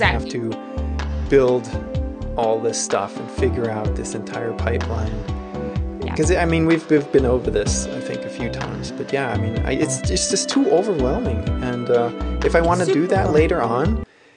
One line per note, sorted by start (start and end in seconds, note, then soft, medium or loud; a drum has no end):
0.03 0.21 D2 loud
0.03 1.66 A3 medium
0.03 1.67 C4 medium
0.03 1.67 D4 medium
0.03 1.67 G4 medium
0.03 1.68 C5 medium
0.03 kick loud
0.03 closed hi-hat medium
0.31 closed hi-hat soft
0.52 1.00 C4 loud
0.52 1.00 D4 loud
0.52 1.00 G4 loud
0.52 closed hi-hat medium
0.77 1.27 D2 loud
0.77 closed hi-hat soft
1.00 clap loud
1.00 closed hi-hat medium
1.25 1.39 D1 medium
1.25 closed hi-hat soft
1.47 1.95 C4 medium
1.47 1.95 D4 medium
1.47 1.95 G4 medium
1.47 closed hi-hat medium
1.72 1.87 C2 medium
1.72 1.91 A3 medium
1.72 1.91 C4 medium
1.72 1.91 D4 medium
1.72 1.91 G4 medium
1.72 1.92 C5 loud
1.72 kick medium
1.72 closed hi-hat soft
1.94 2.15 D1 soft
1.94 kick loud
1.94 closed hi-hat medium
2.21 2.35 D1 medium
2.21 closed hi-hat soft
2.42 2.79 C4 loud
2.42 2.79 D4 loud
2.42 2.79 G4 loud
2.42 closed hi-hat medium
2.69 closed hi-hat soft
2.91 clap loud
2.91 closed hi-hat medium
3.16 3.37 C4 medium
3.16 3.37 D4 medium
3.16 3.38 G4 medium
3.16 closed hi-hat soft
3.37 3.54 E2 medium
3.37 3.80 G3 medium
3.37 4.16 G3 medium
3.37 3.80 D4 medium
3.37 4.16 D4 medium
3.37 3.80 E4 medium
3.37 4.16 F#4 loud
3.37 3.81 F#4 medium
3.37 3.81 E5 medium
3.37 closed hi-hat medium
3.64 3.78 A2 medium
3.64 closed hi-hat soft
3.85 4.07 G3 loud
3.85 4.07 D4 medium
3.85 4.07 E4 medium
3.85 4.07 F#4 medium
3.85 4.07 B4 loud
3.85 kick loud
3.85 closed hi-hat medium
4.12 closed hi-hat soft
4.32 4.80 G3 loud
4.32 4.81 D4 loud
4.32 4.81 F#4 loud
4.32 closed hi-hat medium
4.59 5.08 E2 loud
4.59 closed hi-hat soft
4.81 clap loud
4.81 closed hi-hat medium
5.06 5.20 E1 medium
5.06 closed hi-hat soft
5.28 5.76 G3 medium
5.28 5.76 D4 medium
5.28 5.76 F#4 medium
5.28 kick medium
5.28 closed hi-hat medium
5.52 5.68 D2 medium
5.52 7.60 G3 medium
5.52 7.61 D4 medium
5.52 7.61 E4 medium
5.52 7.62 F#4 medium
5.52 7.62 B4 loud
5.52 closed hi-hat soft
5.76 kick loud
5.76 closed hi-hat medium
6.02 6.16 E2 medium
6.02 closed hi-hat soft
6.23 6.51 D2 medium
6.23 6.60 G3 loud
6.23 6.60 D4 loud
6.23 6.60 F#4 loud
6.23 kick loud
6.23 closed hi-hat medium
6.49 6.63 E2 medium
6.49 closed hi-hat soft
6.71 clap loud
6.71 closed hi-hat medium
6.96 7.55 G3 medium
6.96 7.56 D4 medium
6.96 7.56 F#4 loud
6.96 closed hi-hat soft
7.18 7.35 D2 loud
7.18 closed hi-hat loud
7.44 7.58 E1 medium
7.44 closed hi-hat soft
7.65 7.83 C2 loud
7.65 9.28 G3 medium
7.65 9.29 C4 medium
7.65 8.40 C4 loud
7.65 8.40 D4 loud
7.65 9.29 D4 medium
7.65 8.40 E4 loud
7.65 9.29 E4 medium
7.65 8.40 B4 loud
7.65 8.58 C5 loud
7.65 9.30 D5 medium
7.65 kick loud
7.65 closed hi-hat medium
7.65 crash loud
7.92 closed hi-hat soft
8.14 closed hi-hat medium
8.39 8.89 C2 loud
8.39 closed hi-hat soft
8.62 clap loud
8.62 closed hi-hat medium
8.87 9.01 C3 medium
8.87 closed hi-hat soft
9.09 9.97 E5 loud
9.09 muted clean electric guitar stroke soft
9.09 closed hi-hat loud
9.34 9.49 G2 medium
9.34 9.53 G3 medium
9.34 9.53 C4 medium
9.34 9.53 D4 medium
9.34 9.53 E4 medium
9.34 9.53 B4 loud
9.34 muted clean electric guitar stroke loud
9.34 closed hi-hat soft
9.56 9.77 C3 soft
9.56 9.94 C4 medium
9.56 9.94 D4 medium
9.56 9.94 E4 medium
9.56 9.94 D5 medium
9.56 kick loud
9.56 closed hi-hat medium
9.82 9.96 C3 medium
9.82 closed hi-hat soft
9.98 10.04 E5 medium
10.04 10.49 D5 loud
10.04 kick loud
10.04 closed hi-hat loud
10.30 10.89 C4 medium
10.30 10.89 D4 medium
10.30 10.89 E4 medium
10.30 10.89 B4 loud
10.30 closed hi-hat soft
10.52 11.47 B4 loud
10.52 clap loud
10.52 closed hi-hat medium
10.77 closed hi-hat soft
10.98 11.16 B1 loud
10.98 11.41 G3 medium
10.98 11.42 B3 medium
10.98 11.42 D4 medium
10.98 12.53 D4 medium
10.98 11.42 E4 medium
10.98 12.53 E4 medium
10.98 12.53 G4 medium
10.98 12.53 B4 loud
10.98 11.42 E5 medium
10.98 closed hi-hat loud
11.25 11.39 E2 medium
11.25 closed hi-hat soft
11.46 11.68 G3 loud
11.46 11.68 B3 medium
11.46 11.69 D4 medium
11.46 11.69 E4 medium
11.46 12.45 A4 loud
11.46 11.69 B4 loud
11.46 kick loud
11.46 closed hi-hat medium
11.73 closed hi-hat soft
11.94 closed hi-hat loud
12.20 12.69 B1 loud
12.20 closed hi-hat soft
12.42 12.55 F#4 medium
12.42 clap loud
12.42 closed hi-hat medium
12.68 12.82 B2 medium
12.68 closed hi-hat soft
12.90 14.04 G4 medium
12.90 muted clean electric guitar stroke soft
12.90 closed hi-hat loud
13.15 13.30 A2 medium
13.15 14.04 G3 medium
13.15 14.04 B3 medium
13.15 14.04 D4 medium
13.15 14.04 E4 medium
13.15 14.04 B4 loud
13.15 muted clean electric guitar stroke medium
13.15 kick medium
13.15 closed hi-hat soft
13.37 13.75 D4 medium
13.37 13.75 E4 medium
13.37 13.75 G4 medium
13.37 13.75 B4 medium
13.37 kick loud
13.37 closed hi-hat medium
13.63 13.78 B2 loud
13.63 closed hi-hat soft
13.85 14.04 D2 medium
13.85 kick loud
13.85 closed hi-hat loud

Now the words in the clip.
have to build all this stuff and figure out this entire pipeline. Yeah. Because I mean, we've we've been over this I think a few times, but yeah, I mean, I, it's it's just too overwhelming. And uh, if I want to do that later on,